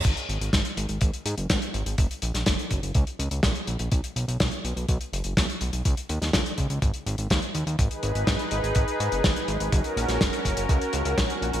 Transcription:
<<
  \new Staff \with { instrumentName = "Analog synth pad" } { \time 4/4 \key fis \mixolydian \tempo 4 = 124 r1 | r1 | r1 | r1 |
<dis' gis' b'>1 | <cis' fis' ais'>1 | }
  \new Staff \with { instrumentName = "Analog synth bass" } { \clef bass \time 4/4 \key fis \mixolydian gis,,16 r16 gis,,16 gis,,16 gis,,16 r16 gis,,16 gis,,16 gis,,16 r16 gis,16 fis,,16 gis,,16 r16 gis,,16 gis,,16 | fis,,16 r16 ais,,16 ais,,16 fis,,16 r16 fis,,16 fis,,16 cis,16 r16 cis,16 cis,16 ais,,16 r16 ais,,16 ais,,16 | b,,16 r16 b,,16 b,,16 b,,16 r16 b,,16 b,,16 b,,16 r16 fis,,16 fis,,16 b,,16 r16 b,,16 b,,16 | cis,16 r16 dis,16 dis,16 cis,16 r16 cis,16 cis,16 gis,,16 r16 gis,,16 gis,,16 dis,16 r16 dis,16 dis,16 |
gis,,16 r16 gis,,16 gis,,16 gis,,16 r16 gis,,16 gis,,16 gis,,16 r16 gis,16 fis,,16 gis,,16 r16 gis,,16 gis,,16 | fis,,16 r16 ais,,16 ais,,16 fis,,16 r16 fis,,16 fis,,16 cis,16 r16 cis,16 cis,16 ais,,16 r16 ais,,16 ais,,16 | }
  \new DrumStaff \with { instrumentName = "Drums" } \drummode { \time 4/4 <cymc hh bd>16 hh16 hh16 hh16 <hh bd sn>16 hh16 hh16 hh16 <hh bd>16 hh16 hh16 hh16 <hh bd sn>16 hh16 hh16 hh16 | <hh bd>16 hh16 hh16 <hh sn>16 <hh bd sn>16 hh16 <hh bd>16 hh16 <hh bd>16 hh16 hh16 hh16 <hh bd sn>16 hh16 hh16 hh16 | <hh bd>16 hh16 hh16 hh16 <hh bd sn>16 hh16 hh16 hh16 <hh bd>16 hh16 hh16 hh16 <hh bd sn>16 hh16 hh16 hh16 | <hh bd>16 hh16 hh16 <hh sn>16 <hh bd sn>16 hh16 <hh bd>16 hh16 <hh bd>16 hh16 hh16 hh16 <hh bd sn>16 hh16 hh16 hh16 |
<hh bd>16 hh16 hh16 hh16 <hh bd sn>16 hh16 hh16 hh16 <hh bd>16 hh16 hh16 hh16 <hh bd sn>16 hh16 hh16 hh16 | <hh bd>16 hh16 hh16 <hh sn>16 <hh bd sn>16 hh16 <hh bd>16 hh16 <hh bd>16 hh16 hh16 hh16 <hh bd sn>16 hh16 hh16 hh16 | }
>>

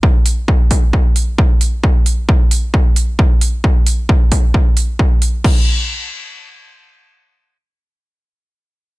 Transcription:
\new DrumStaff \with { instrumentName = "Drums" } \drummode { \time 4/4 \tempo 4 = 133 bd8 hho8 bd8 <hho bd>8 bd8 hho8 bd8 hho8 | bd8 hho8 bd8 hho8 bd8 hho8 bd8 hho8 | bd8 hho8 bd8 <hho bd>8 bd8 hho8 bd8 hho8 | <cymc bd>4 r4 r4 r4 |
r4 r4 r4 r4 | }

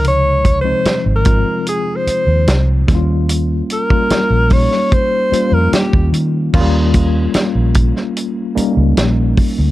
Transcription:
<<
  \new Staff \with { instrumentName = "Alto saxophone" } { \time 4/4 \key ees \dorian \tempo 4 = 74 \tuplet 3/2 { des''4 c''8~ c''8 bes'4 aes'8 c''4~ } c''16 r8. | r8 bes'4 des''8 c''8. bes'16 g'8 r8 | r1 | }
  \new Staff \with { instrumentName = "Tine electric piano" } { \time 4/4 \key ees \dorian <c f aes ees'>8 r16 <f aes c' ees'>8 r16 <f aes c' f'>4. r8 <g bes des' e' f'>8~ | <g bes des' e' f'>8 r16 <g bes des' f'>8 r16 <g bes des' ees'>8. r16 <g bes des' f'>4~ <g bes des' f'>16 r16 | <ges g bes des' f'>4. r4 <g bes des' ees'>4~ <g bes des' ees'>16 r16 | }
  \new Staff \with { instrumentName = "Fingered electric bass" } { \clef bass \time 4/4 \key ees \dorian des,4 r16 aes,,8 r4 ees,16 c,8 ees,8~ | ees,8 r8. bes,,8 r4 f,16 r16 ees,16 ees8 | ees,4 r16 bes,,8 r4 des,16 bes,,8 r16 d,16 | }
  \new DrumStaff \with { instrumentName = "Drums" } \drummode { \time 4/4 hh8 <hh bd>8 <hh sn>8 <hh bd>8 hh8 hh8 <hh sn>8 <hh bd sn>8 | hh8 hh16 bd16 <hh sn>8 <hho bd>16 sn16 <hh bd>8 hh8 <hh sn>16 bd16 hh8 | <cymc bd>8 <hh bd>8 <hh sn>8 <hh bd>16 sn16 hh8 hh8 <hh sn>8 <hho bd>8 | }
>>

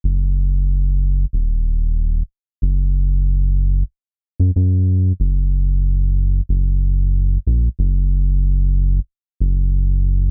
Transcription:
\new Staff \with { instrumentName = "Analog synth bass" } { \clef bass \time 4/4 \key fis \major \tempo 4 = 93 fis,,4.~ fis,,16 r16 dis,,4~ dis,,16 r8. | fis,,4.~ fis,,16 r4 fis,16 fis,8. r16 | fis,,4.~ fis,,16 r16 fis,,4~ fis,,16 r16 ais,,16 r16 | fis,,4.~ fis,,16 r8. fis,,4~ fis,,16 r16 | }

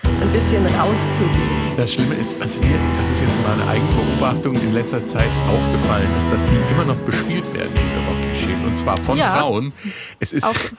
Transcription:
<<
  \new Staff \with { instrumentName = "Tonewheel organ" } { \time 4/4 \key e \dorian \tempo 4 = 93 << { <e b'>4 <d d''>4 <e b'>2~ | <e b'>4 <d d''>4 <e b'>2 | <cis cis''>4 <e e''>4 <cis cis''>2~ | <cis cis''>4 <e e''>4 <cis cis''>2 | } \\ { g'1~ | g'1 | gis'4 b'4 gis'2~ | gis'4 b'4 gis'4 fis'4 | } >> }
  \new Staff \with { instrumentName = "Tonewheel organ" } { \clef bass \time 4/4 \key e \dorian b4 g4 b2~ | b4 g4 b2 | gis4 b4 gis2~ | gis4 b4 gis4 fis4 | }
  \new Staff \with { instrumentName = "Distorted electric guitar" } { \clef bass \time 4/4 \key e \dorian <e, b, e>4 <g, d g>4 <d a d'>8 r4. | <e, b, e>4 <g, d g>4 <d a d'>8 r4. | <cis gis cis'>4 <e b e'>4 <b, fis b>8 r4. | <cis gis cis'>4 <e b e'>4 <b, fis b>8 r8 <fis cis' fis'>4 | }
  \new Staff \with { instrumentName = "Fingered electric bass" } { \clef bass \time 4/4 \key e \dorian e,,4 g,,4 d,8 r4. | e,,4 g,,4 d,8 r4. | cis,4 e,4 b,,8 r4. | cis,4 e,4 b,,8 r8 fis,4 | }
  \new DrumStaff \with { instrumentName = "Drums" } \drummode { \time 4/4 <hh bd>8 hh8 <hh sn>16 sn16 hh8 <hh bd>8 hh8 <hh sn>8 hh16 sn16 | <hh bd>8 hh8 <hh sn>8 hh8 <hh bd>8 hh8 <hh sn>8 hh8 | <hh bd>8 hh8 <hh sn>16 sn16 hh8 <hh bd>8 hh8 <hh sn>8 hh16 sn16 | <hh bd>8 hh8 <hh sn>8 hh8 <hh bd>8 hh8 sn16 sn16 sn16 sn16 | }
>>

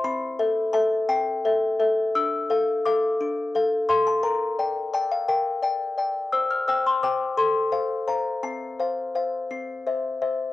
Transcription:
\new Staff \with { instrumentName = "Music box" } { \time 6/8 \key a \minor \tempo 4. = 57 << { b''4 a''8 g''4. | \key f \major e'''4 d'''4. c'''16 a''16 | bes''4 a''16 f''16 g''4. | e'''16 f'''16 e'''16 c'''16 d'''8 c'''4 bes''8 |
a''4. r4. | } \\ { c'8 <a' e''>8 <a' e''>8 c'8 <a' e''>8 <a' e''>8 | d'8 <a' f''>8 <a' f''>8 d'8 <a' f''>8 <a' f''>8 | bes'8 <d'' g''>8 <d'' g''>8 bes'8 <d'' g''>8 <d'' g''>8 | c''8 <c'' g''>8 <c'' g''>8 a'8 <c'' f''>8 <c'' f''>8 |
c'8 <c'' f''>8 <c'' f''>8 c'8 <c'' e''>8 <c'' e''>8 | } >> }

